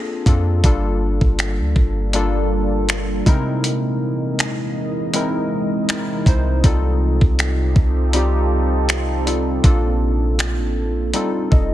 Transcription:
0.00 0.26 A#3 medium
0.00 0.27 C4 medium
0.00 0.28 D4 medium
0.00 0.28 F4 medium
0.00 0.66 G#4 medium
0.00 0.29 A4 medium
0.26 0.62 F2 medium
0.26 0.53 A#3 medium
0.26 0.53 C4 medium
0.26 0.54 D4 medium
0.26 0.54 F4 medium
0.26 0.54 A4 medium
0.26 kick loud
0.26 closed hi-hat medium
0.64 1.19 G1 loud
0.64 1.67 G3 medium
0.64 3.24 G3 medium
0.64 3.24 A#3 medium
0.64 1.68 A#3 medium
0.64 3.24 D4 medium
0.64 1.68 D4 medium
0.64 3.24 F4 medium
0.64 1.68 F4 medium
0.64 3.24 A4 medium
0.64 1.69 A4 medium
0.64 kick loud
0.64 closed hi-hat medium
1.21 1.61 G1 loud
1.21 kick medium
1.39 finger snap loud
1.39 closed hi-hat medium
1.59 1.75 D2 loud
1.76 3.22 G1 loud
1.76 kick medium
2.13 2.91 G3 medium
2.13 2.91 A#3 medium
2.13 2.92 D4 medium
2.13 2.92 F4 medium
2.13 2.92 A4 loud
2.13 closed hi-hat medium
2.89 finger snap loud
2.89 closed hi-hat medium
3.26 5.47 C3 loud
3.26 9.60 C3 medium
3.26 5.86 E3 medium
3.26 4.47 G#3 medium
3.26 6.61 G#3 medium
3.26 6.61 A#3 medium
3.26 4.47 C4 medium
3.26 4.47 D#4 medium
3.26 4.48 E4 medium
3.26 4.48 A#4 medium
3.26 6.61 D#5 medium
3.26 kick loud
3.26 closed hi-hat medium
3.64 closed hi-hat medium
4.39 finger snap loud
4.39 closed hi-hat medium
5.14 5.87 G#3 medium
5.14 5.88 C4 medium
5.14 5.89 D#4 medium
5.14 5.89 E4 medium
5.14 5.90 A#4 medium
5.14 closed hi-hat medium
5.89 6.19 G#3 medium
5.89 6.20 C4 medium
5.89 6.20 D#4 medium
5.89 6.20 E4 medium
5.89 6.21 A#4 loud
5.89 finger snap loud
5.89 closed hi-hat medium
6.26 6.62 C2 loud
6.26 6.53 G#3 medium
6.26 6.53 C4 medium
6.26 6.53 D#4 medium
6.26 6.54 E4 medium
6.26 6.54 C5 medium
6.26 kick loud
6.26 closed hi-hat medium
6.64 7.19 C2 loud
6.64 7.67 G3 medium
6.64 9.61 C4 medium
6.64 7.68 C4 medium
6.64 9.61 D#4 medium
6.64 7.68 D#4 medium
6.64 9.61 F4 medium
6.64 7.68 F4 medium
6.64 9.61 G4 medium
6.64 9.61 A4 medium
6.64 7.68 A4 loud
6.64 kick loud
6.64 closed hi-hat medium
7.21 7.74 C2 loud
7.21 kick medium
7.39 finger snap loud
7.39 closed hi-hat medium
7.76 9.60 C2 loud
7.76 kick medium
8.13 8.91 G3 medium
8.13 8.91 C4 medium
8.13 8.91 D#4 medium
8.13 8.92 F4 medium
8.13 8.92 G4 loud
8.13 closed hi-hat medium
8.89 finger snap loud
8.89 closed hi-hat medium
9.26 9.53 G3 medium
9.26 9.53 C4 medium
9.26 9.53 D#4 medium
9.26 9.54 F4 medium
9.26 9.54 A4 medium
9.26 closed hi-hat medium
9.63 10.61 A#1 loud
9.63 10.67 A#3 medium
9.63 11.12 A#3 medium
9.63 10.67 C4 medium
9.63 11.12 D4 medium
9.63 10.68 D4 medium
9.63 10.68 F4 medium
9.63 11.12 A4 medium
9.63 10.68 A4 medium
9.63 kick loud
9.63 closed hi-hat medium
10.39 finger snap loud
10.39 closed hi-hat medium
10.59 10.88 A1 loud
10.87 11.13 A#1 loud
11.14 11.73 F3 medium
11.14 11.73 G3 medium
11.14 11.73 C4 medium
11.14 11.73 D#4 medium
11.14 11.73 F4 medium
11.14 11.73 G4 medium
11.14 11.73 A4 medium
11.14 11.50 A4 medium
11.14 closed hi-hat medium
11.51 11.73 F1 loud
11.51 11.73 A4 medium
11.51 11.73 D#5 medium
11.51 kick medium

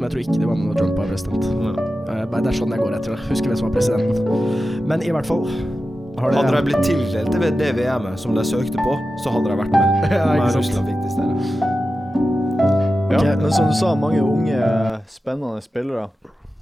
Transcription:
0.00 0.27 E3 soft
0.00 0.28 A3 soft
0.00 0.28 C#4 soft
0.00 0.77 A4 medium
0.27 0.75 E3 soft
0.27 0.75 A3 soft
0.27 0.75 C#4 soft
0.76 1.28 F#2 soft
0.76 1.80 C#5 medium
1.31 2.28 F#3 soft
1.31 2.28 A3 soft
1.31 2.29 C#4 soft
1.78 2.79 D5 medium
2.33 3.27 F#3 soft
2.33 3.27 A3 soft
2.33 3.27 C#4 soft
2.78 3.78 C#5 medium
3.30 3.76 F#3 soft
3.30 3.76 A3 soft
3.30 3.76 C#4 soft
3.76 4.27 A2 soft
3.76 4.27 B4 medium
4.26 5.25 F#3 soft
4.26 5.25 A3 soft
4.26 6.26 A4 medium
4.30 5.25 C#4 soft
5.29 6.24 F#3 soft
5.29 6.24 A3 soft
5.29 6.24 C#4 soft
6.25 6.73 F#3 soft
6.25 6.73 A3 soft
6.25 6.75 C#5 medium
6.29 6.73 C#4 soft
6.73 7.23 F#2 soft
6.73 8.79 D5 medium
7.25 8.23 F#3 soft
7.25 8.23 A3 soft
7.25 8.23 D4 soft
8.27 9.26 F#3 soft
8.27 9.27 A3 soft
8.27 9.27 D4 soft
8.78 9.75 A5 medium
9.30 9.73 F#3 soft
9.30 9.73 A3 soft
9.30 9.73 D4 soft
9.72 10.19 G2 soft
9.72 11.63 G5 medium
10.24 11.13 F#3 soft
10.24 11.13 B3 soft
10.24 11.14 D4 soft
11.17 12.10 F#3 soft
11.17 12.10 B3 soft
11.17 12.10 D4 soft
11.62 12.12 F#5 medium
12.14 12.58 F#3 soft
12.14 12.58 B3 soft
12.14 12.58 D4 soft
12.59 13.08 G2 soft
12.59 13.50 E5 medium
13.10 13.54 G3 soft
13.10 13.55 A#3 soft
13.10 13.55 D4 soft
13.52 14.61 F#5 medium
13.52 13.58 G5 soft
13.58 14.07 A2 soft
14.10 14.59 F#3 soft
14.10 14.59 A3 soft
14.10 14.60 D4 soft
14.61 14.90 A2 soft
14.61 14.90 E5 medium

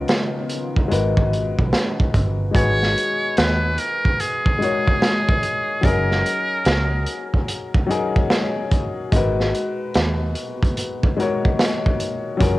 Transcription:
0.00 0.44 C#3 medium
0.00 0.89 D#3 medium
0.00 0.45 G#3 medium
0.00 0.45 B3 medium
0.00 0.89 B3 medium
0.00 2.51 C#4 medium
0.00 0.46 D#4 medium
0.00 0.46 F4 medium
0.00 0.89 F4 medium
0.00 0.47 A#4 loud
0.08 snare loud
0.08 closed hi-hat medium
0.50 closed hi-hat medium
0.77 kick medium
0.88 1.55 G#1 loud
0.88 2.53 B2 medium
0.88 2.09 G#3 medium
0.88 2.09 D#4 medium
0.88 2.53 F#4 medium
0.88 2.10 F#4 medium
0.88 2.11 A#4 medium
0.88 closed hi-hat medium
0.93 2.11 B4 medium
1.17 kick loud
1.33 closed hi-hat medium
1.59 1.72 B1 medium
1.59 kick medium
1.73 snare loud
1.73 closed hi-hat medium
2.00 kick medium
2.14 2.53 G1 medium
2.14 kick medium
2.14 closed hi-hat medium
2.51 3.72 G#3 medium
2.51 3.73 D#4 medium
2.51 3.74 F#4 medium
2.51 3.39 C#5 loud
2.51 kick loud
2.55 2.94 G#1 loud
2.55 3.74 G#4 medium
2.55 3.75 B4 medium
2.55 closed hi-hat medium
2.83 snare soft
2.98 closed hi-hat medium
3.37 3.76 D#2 medium
3.37 3.80 B4 loud
3.37 snare loud
3.37 closed hi-hat medium
3.78 4.22 A#4 loud
3.78 closed hi-hat medium
4.05 kick medium
4.20 5.86 G#4 loud
4.20 closed hi-hat medium
4.46 kick loud
4.58 5.49 G#3 medium
4.58 5.50 D#4 medium
4.58 5.51 F#4 medium
4.58 5.51 A#4 medium
4.58 closed hi-hat medium
4.64 5.52 C#5 medium
4.87 kick medium
5.02 snare loud
5.02 closed hi-hat medium
5.29 kick loud
5.43 closed hi-hat medium
5.81 6.22 F#1 loud
5.81 7.02 F#3 medium
5.81 7.02 C#4 medium
5.81 7.03 D#4 medium
5.81 7.49 A#4 loud
5.81 kick loud
5.81 closed hi-hat medium
5.85 7.04 G#4 medium
5.85 7.04 A#4 medium
6.11 snare soft
6.26 closed hi-hat medium
6.65 7.04 C#2 medium
6.65 snare loud
6.65 closed hi-hat medium
7.06 closed hi-hat medium
7.34 kick medium
7.48 closed hi-hat medium
7.74 kick loud
7.87 8.78 F#3 medium
7.87 8.79 C#4 medium
7.87 8.79 D#4 medium
7.87 8.80 G#4 medium
7.91 8.80 A#4 medium
7.91 closed hi-hat medium
8.16 kick medium
8.30 snare loud
8.30 closed hi-hat medium
8.71 kick medium
8.71 closed hi-hat medium
9.12 9.51 G#1 loud
9.12 12.38 A#2 medium
9.12 12.38 B2 medium
9.12 10.31 G#3 medium
9.12 10.32 D#4 medium
9.12 12.38 F#4 medium
9.12 10.33 F#4 medium
9.12 10.33 A#4 medium
9.12 kick loud
9.12 closed hi-hat loud
9.16 10.34 B4 loud
9.40 snare soft
9.55 closed hi-hat medium
9.94 10.34 D#2 medium
9.94 snare loud
9.94 closed hi-hat medium
10.35 closed hi-hat medium
10.63 kick medium
10.63 closed hi-hat soft
10.77 closed hi-hat medium
11.03 kick loud
11.17 12.07 G#3 medium
11.17 12.08 D#4 medium
11.17 12.09 F#4 medium
11.17 12.09 A#4 medium
11.17 closed hi-hat medium
11.22 12.10 C#5 loud
11.45 kick medium
11.59 snare loud
11.59 closed hi-hat medium
11.86 kick medium
12.00 closed hi-hat medium
12.37 12.58 A#2 medium
12.37 12.58 F#3 medium
12.37 12.58 C#4 medium
12.37 12.58 F4 medium
12.37 12.58 G#4 medium
12.37 kick loud
12.41 12.58 F#1 loud
12.41 12.58 A#4 medium
12.41 closed hi-hat medium

